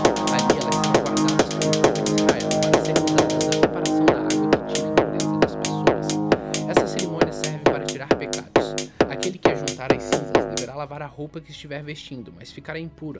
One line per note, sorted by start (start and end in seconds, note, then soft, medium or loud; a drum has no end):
0.00 7.26 G#2 medium
0.00 7.26 D#3 medium
0.05 kick loud
0.05 closed hi-hat medium
0.16 0.27 G#1 medium
0.16 closed hi-hat soft
0.27 0.39 G#1 loud
0.27 open hi-hat loud
0.39 closed hi-hat medium
0.50 kick loud
0.50 closed hi-hat medium
0.61 0.72 G#1 medium
0.61 closed hi-hat medium
0.72 0.83 G#1 loud
0.72 open hi-hat medium
0.84 closed hi-hat medium
0.94 kick loud
0.94 closed hi-hat medium
1.06 1.16 G#1 medium
1.06 closed hi-hat soft
1.17 1.28 G#1 loud
1.17 open hi-hat loud
1.28 closed hi-hat medium
1.39 kick loud
1.39 closed hi-hat medium
1.51 1.61 G#1 medium
1.51 closed hi-hat medium
1.62 1.73 G#1 medium
1.62 open hi-hat loud
1.73 closed hi-hat medium
1.84 kick loud
1.84 closed hi-hat medium
1.95 2.06 G#1 medium
1.95 closed hi-hat soft
2.06 2.18 G#1 loud
2.06 open hi-hat loud
2.18 closed hi-hat medium
2.29 kick loud
2.29 closed hi-hat medium
2.40 2.50 G#1 medium
2.40 closed hi-hat soft
2.51 2.62 G#1 loud
2.51 open hi-hat medium
2.63 closed hi-hat medium
2.74 kick loud
2.74 closed hi-hat medium
2.85 2.95 G#1 medium
2.85 closed hi-hat soft
2.96 3.07 G#1 loud
2.96 kick medium
2.96 open hi-hat loud
3.07 closed hi-hat soft
3.18 kick loud
3.18 closed hi-hat medium
3.30 3.40 G#1 medium
3.30 closed hi-hat medium
3.41 3.52 G#1 loud
3.41 open hi-hat medium
3.52 closed hi-hat medium
3.63 kick loud
3.86 open hi-hat loud
4.08 kick loud
4.30 open hi-hat medium
4.53 kick loud
4.75 open hi-hat loud
4.98 kick loud
5.20 open hi-hat medium
5.42 kick loud
5.65 open hi-hat loud
5.87 kick loud
6.10 open hi-hat medium
6.32 kick loud
6.54 open hi-hat medium
6.77 kick loud
6.99 open hi-hat medium
7.21 kick loud
7.44 open hi-hat loud
7.66 kick loud
7.89 open hi-hat medium
8.11 kick loud
8.33 open hi-hat medium
8.56 kick loud
8.78 open hi-hat medium
9.01 kick loud
9.23 open hi-hat loud
9.45 kick loud
9.68 open hi-hat medium
9.90 kick loud
10.12 kick medium
10.12 open hi-hat loud
10.35 kick loud
10.57 open hi-hat medium